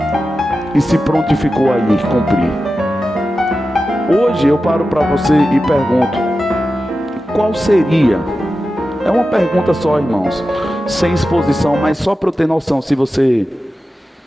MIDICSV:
0, 0, Header, 1, 2, 480
1, 0, Start_track
1, 0, Key_signature, -4, "minor"
1, 0, Tempo, 375469
1, 1624, Time_signature, 4, 2, 24, 8
1, 15246, End_track
2, 0, Start_track
2, 0, Title_t, "Grand piano"
2, 0, Program_c, 0, 0
2, 7, Note_on_c, 0, 77, 106
2, 158, Note_on_c, 0, 55, 62
2, 158, Note_on_c, 0, 61, 56
2, 163, Note_off_c, 0, 77, 0
2, 170, Note_on_c, 0, 63, 65
2, 184, Note_on_c, 0, 79, 92
2, 479, Note_off_c, 0, 79, 0
2, 493, Note_off_c, 0, 55, 0
2, 493, Note_off_c, 0, 61, 0
2, 496, Note_on_c, 0, 80, 123
2, 499, Note_off_c, 0, 63, 0
2, 640, Note_on_c, 0, 34, 76
2, 652, Note_off_c, 0, 80, 0
2, 676, Note_on_c, 0, 79, 92
2, 971, Note_off_c, 0, 79, 0
2, 978, Note_on_c, 0, 70, 76
2, 1067, Note_off_c, 0, 34, 0
2, 1138, Note_off_c, 0, 70, 0
2, 1138, Note_on_c, 0, 55, 57
2, 1139, Note_on_c, 0, 61, 52
2, 1143, Note_on_c, 0, 63, 62
2, 1159, Note_on_c, 0, 73, 81
2, 1456, Note_off_c, 0, 73, 0
2, 1469, Note_on_c, 0, 77, 103
2, 1471, Note_off_c, 0, 55, 0
2, 1472, Note_off_c, 0, 61, 0
2, 1474, Note_off_c, 0, 63, 0
2, 1621, Note_on_c, 0, 44, 72
2, 1626, Note_off_c, 0, 77, 0
2, 1653, Note_on_c, 0, 79, 80
2, 1943, Note_off_c, 0, 79, 0
2, 1947, Note_on_c, 0, 80, 106
2, 2039, Note_off_c, 0, 44, 0
2, 2100, Note_on_c, 0, 56, 60
2, 2105, Note_off_c, 0, 80, 0
2, 2105, Note_on_c, 0, 58, 55
2, 2109, Note_on_c, 0, 60, 61
2, 2110, Note_on_c, 0, 67, 68
2, 2133, Note_on_c, 0, 77, 81
2, 2421, Note_off_c, 0, 77, 0
2, 2422, Note_on_c, 0, 74, 99
2, 2431, Note_off_c, 0, 56, 0
2, 2433, Note_off_c, 0, 58, 0
2, 2435, Note_off_c, 0, 60, 0
2, 2435, Note_off_c, 0, 67, 0
2, 2581, Note_off_c, 0, 74, 0
2, 2590, Note_on_c, 0, 39, 75
2, 2598, Note_on_c, 0, 55, 81
2, 2611, Note_on_c, 0, 75, 87
2, 2901, Note_off_c, 0, 75, 0
2, 2907, Note_on_c, 0, 77, 117
2, 3002, Note_off_c, 0, 39, 0
2, 3006, Note_off_c, 0, 55, 0
2, 3064, Note_off_c, 0, 77, 0
2, 3081, Note_on_c, 0, 56, 54
2, 3082, Note_on_c, 0, 75, 74
2, 3083, Note_on_c, 0, 58, 54
2, 3088, Note_on_c, 0, 60, 57
2, 3096, Note_on_c, 0, 67, 61
2, 3374, Note_off_c, 0, 75, 0
2, 3390, Note_on_c, 0, 74, 98
2, 3399, Note_off_c, 0, 56, 0
2, 3400, Note_off_c, 0, 58, 0
2, 3403, Note_off_c, 0, 60, 0
2, 3407, Note_off_c, 0, 67, 0
2, 3543, Note_off_c, 0, 74, 0
2, 3547, Note_on_c, 0, 43, 72
2, 3570, Note_on_c, 0, 73, 92
2, 3854, Note_off_c, 0, 73, 0
2, 3860, Note_on_c, 0, 75, 100
2, 3953, Note_off_c, 0, 43, 0
2, 4014, Note_off_c, 0, 75, 0
2, 4030, Note_on_c, 0, 55, 63
2, 4030, Note_on_c, 0, 58, 58
2, 4039, Note_on_c, 0, 65, 66
2, 4044, Note_on_c, 0, 77, 94
2, 4320, Note_on_c, 0, 78, 112
2, 4326, Note_off_c, 0, 77, 0
2, 4344, Note_off_c, 0, 55, 0
2, 4344, Note_off_c, 0, 58, 0
2, 4348, Note_off_c, 0, 65, 0
2, 4479, Note_off_c, 0, 78, 0
2, 4488, Note_on_c, 0, 36, 78
2, 4504, Note_on_c, 0, 76, 78
2, 4792, Note_off_c, 0, 76, 0
2, 4800, Note_on_c, 0, 79, 127
2, 4896, Note_off_c, 0, 36, 0
2, 4956, Note_off_c, 0, 79, 0
2, 4957, Note_on_c, 0, 56, 60
2, 4960, Note_on_c, 0, 58, 53
2, 4972, Note_on_c, 0, 64, 68
2, 4976, Note_on_c, 0, 60, 54
2, 4977, Note_on_c, 0, 77, 93
2, 5267, Note_off_c, 0, 77, 0
2, 5269, Note_on_c, 0, 75, 101
2, 5283, Note_off_c, 0, 56, 0
2, 5284, Note_off_c, 0, 58, 0
2, 5290, Note_off_c, 0, 64, 0
2, 5292, Note_off_c, 0, 60, 0
2, 5454, Note_on_c, 0, 41, 76
2, 5854, Note_off_c, 0, 41, 0
2, 5863, Note_off_c, 0, 75, 0
2, 5925, Note_on_c, 0, 56, 59
2, 5926, Note_on_c, 0, 55, 65
2, 5930, Note_on_c, 0, 65, 67
2, 5933, Note_on_c, 0, 63, 60
2, 6242, Note_off_c, 0, 55, 0
2, 6242, Note_off_c, 0, 56, 0
2, 6244, Note_off_c, 0, 65, 0
2, 6246, Note_off_c, 0, 63, 0
2, 6395, Note_on_c, 0, 38, 84
2, 6397, Note_on_c, 0, 54, 81
2, 6398, Note_on_c, 0, 78, 97
2, 6691, Note_off_c, 0, 78, 0
2, 6709, Note_on_c, 0, 80, 109
2, 6802, Note_off_c, 0, 38, 0
2, 6803, Note_off_c, 0, 54, 0
2, 6861, Note_on_c, 0, 54, 56
2, 6864, Note_off_c, 0, 80, 0
2, 6868, Note_on_c, 0, 60, 54
2, 6873, Note_on_c, 0, 62, 67
2, 6892, Note_on_c, 0, 81, 105
2, 7182, Note_off_c, 0, 81, 0
2, 7192, Note_off_c, 0, 54, 0
2, 7195, Note_off_c, 0, 60, 0
2, 7198, Note_off_c, 0, 62, 0
2, 7210, Note_on_c, 0, 83, 123
2, 7340, Note_on_c, 0, 43, 79
2, 7356, Note_off_c, 0, 83, 0
2, 7393, Note_on_c, 0, 82, 90
2, 7674, Note_off_c, 0, 82, 0
2, 7693, Note_on_c, 0, 79, 104
2, 7759, Note_off_c, 0, 43, 0
2, 7832, Note_on_c, 0, 55, 64
2, 7835, Note_on_c, 0, 58, 66
2, 7836, Note_on_c, 0, 65, 80
2, 7839, Note_off_c, 0, 79, 0
2, 7875, Note_on_c, 0, 77, 97
2, 8157, Note_off_c, 0, 77, 0
2, 8161, Note_off_c, 0, 55, 0
2, 8163, Note_off_c, 0, 58, 0
2, 8163, Note_off_c, 0, 65, 0
2, 8174, Note_on_c, 0, 76, 113
2, 8315, Note_on_c, 0, 36, 81
2, 8741, Note_off_c, 0, 36, 0
2, 8777, Note_off_c, 0, 76, 0
2, 8801, Note_on_c, 0, 58, 60
2, 8801, Note_on_c, 0, 60, 58
2, 8813, Note_on_c, 0, 64, 61
2, 9141, Note_off_c, 0, 58, 0
2, 9141, Note_off_c, 0, 60, 0
2, 9147, Note_off_c, 0, 64, 0
2, 9302, Note_on_c, 0, 41, 55
2, 9314, Note_on_c, 0, 75, 81
2, 9317, Note_on_c, 0, 68, 54
2, 9629, Note_off_c, 0, 75, 0
2, 9639, Note_on_c, 0, 72, 79
2, 9717, Note_off_c, 0, 41, 0
2, 9777, Note_on_c, 0, 53, 48
2, 9786, Note_on_c, 0, 55, 46
2, 9787, Note_on_c, 0, 63, 55
2, 9792, Note_on_c, 0, 56, 49
2, 10100, Note_off_c, 0, 72, 0
2, 10109, Note_off_c, 0, 53, 0
2, 10113, Note_off_c, 0, 55, 0
2, 10114, Note_off_c, 0, 63, 0
2, 10116, Note_off_c, 0, 56, 0
2, 10119, Note_on_c, 0, 72, 73
2, 10221, Note_off_c, 0, 68, 0
2, 10253, Note_on_c, 0, 36, 67
2, 10264, Note_off_c, 0, 72, 0
2, 10270, Note_on_c, 0, 70, 81
2, 10276, Note_on_c, 0, 63, 54
2, 10581, Note_on_c, 0, 68, 69
2, 10588, Note_off_c, 0, 70, 0
2, 10645, Note_off_c, 0, 68, 0
2, 10673, Note_off_c, 0, 36, 0
2, 10725, Note_off_c, 0, 63, 0
2, 10731, Note_on_c, 0, 67, 67
2, 10732, Note_on_c, 0, 53, 49
2, 10739, Note_on_c, 0, 55, 44
2, 10742, Note_on_c, 0, 56, 44
2, 10744, Note_on_c, 0, 63, 49
2, 10802, Note_off_c, 0, 67, 0
2, 11046, Note_on_c, 0, 68, 68
2, 11064, Note_off_c, 0, 53, 0
2, 11068, Note_off_c, 0, 55, 0
2, 11069, Note_off_c, 0, 56, 0
2, 11071, Note_off_c, 0, 63, 0
2, 11211, Note_on_c, 0, 70, 78
2, 11221, Note_off_c, 0, 68, 0
2, 11223, Note_on_c, 0, 36, 58
2, 11227, Note_on_c, 0, 63, 59
2, 11503, Note_off_c, 0, 70, 0
2, 11508, Note_on_c, 0, 72, 78
2, 11632, Note_off_c, 0, 36, 0
2, 11672, Note_off_c, 0, 72, 0
2, 11686, Note_on_c, 0, 75, 88
2, 11690, Note_off_c, 0, 63, 0
2, 11699, Note_on_c, 0, 58, 55
2, 11707, Note_on_c, 0, 60, 48
2, 11709, Note_on_c, 0, 63, 58
2, 11977, Note_off_c, 0, 75, 0
2, 11989, Note_on_c, 0, 72, 98
2, 11999, Note_on_c, 0, 69, 65
2, 12022, Note_off_c, 0, 58, 0
2, 12026, Note_off_c, 0, 60, 0
2, 12026, Note_off_c, 0, 63, 0
2, 12169, Note_on_c, 0, 41, 62
2, 12171, Note_on_c, 0, 57, 73
2, 12580, Note_off_c, 0, 41, 0
2, 12581, Note_off_c, 0, 57, 0
2, 12640, Note_on_c, 0, 53, 46
2, 12647, Note_on_c, 0, 57, 42
2, 12651, Note_on_c, 0, 61, 41
2, 12659, Note_on_c, 0, 63, 53
2, 12896, Note_off_c, 0, 72, 0
2, 12902, Note_off_c, 0, 69, 0
2, 12969, Note_off_c, 0, 53, 0
2, 12972, Note_off_c, 0, 57, 0
2, 12975, Note_off_c, 0, 61, 0
2, 12978, Note_off_c, 0, 63, 0
2, 13095, Note_on_c, 0, 77, 83
2, 13116, Note_on_c, 0, 34, 65
2, 13116, Note_on_c, 0, 73, 69
2, 13168, Note_off_c, 0, 77, 0
2, 13389, Note_off_c, 0, 73, 0
2, 13408, Note_on_c, 0, 73, 91
2, 13531, Note_off_c, 0, 34, 0
2, 13594, Note_on_c, 0, 56, 53
2, 13603, Note_on_c, 0, 58, 49
2, 13608, Note_on_c, 0, 61, 62
2, 13863, Note_off_c, 0, 73, 0
2, 13886, Note_on_c, 0, 73, 83
2, 13924, Note_off_c, 0, 56, 0
2, 13928, Note_off_c, 0, 58, 0
2, 13931, Note_off_c, 0, 61, 0
2, 14059, Note_on_c, 0, 72, 81
2, 14062, Note_on_c, 0, 29, 73
2, 14069, Note_off_c, 0, 73, 0
2, 14081, Note_on_c, 0, 68, 64
2, 14368, Note_on_c, 0, 70, 83
2, 14387, Note_off_c, 0, 72, 0
2, 14481, Note_off_c, 0, 29, 0
2, 14518, Note_off_c, 0, 68, 0
2, 14537, Note_on_c, 0, 68, 85
2, 14549, Note_on_c, 0, 56, 48
2, 14550, Note_off_c, 0, 70, 0
2, 14552, Note_on_c, 0, 58, 42
2, 14553, Note_on_c, 0, 61, 58
2, 14834, Note_on_c, 0, 70, 75
2, 14836, Note_off_c, 0, 68, 0
2, 14881, Note_off_c, 0, 56, 0
2, 14883, Note_off_c, 0, 58, 0
2, 14883, Note_off_c, 0, 61, 0
2, 15002, Note_on_c, 0, 72, 89
2, 15019, Note_on_c, 0, 55, 61
2, 15022, Note_on_c, 0, 39, 67
2, 15025, Note_off_c, 0, 70, 0
2, 15032, Note_on_c, 0, 67, 54
2, 15246, Note_off_c, 0, 39, 0
2, 15246, Note_off_c, 0, 55, 0
2, 15246, Note_off_c, 0, 67, 0
2, 15246, Note_off_c, 0, 72, 0
2, 15246, End_track
0, 0, End_of_file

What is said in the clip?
e se prontificou a ir cumprir. Hoje eu paro para você e pergunto: qual seria? É uma pergunta só, irmãos, sem exposição, mas só para eu ter noção se você